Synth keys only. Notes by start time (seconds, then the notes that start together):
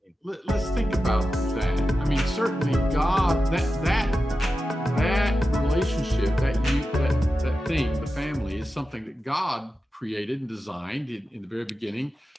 0.48 F#3 C#4 A4 E5
1.04 F#3 C#4 A4 E5
2.72 E3 C#4 G#4 E5
3.28 E3 C#4 G#4 E5
4.14 G#5 C#6
4.30 F#5
4.42 F#5 B5
4.58 G#5
4.70 E5 F#5
4.86 E5
4.96 A3 A4 B4 E5
5.53 A3 A4 B4 E5
6.93 D3 D4 F#4 C#5
7.77 D3 D4 F#4 C#5
8.91 F#5
9.07 E5
9.35 D5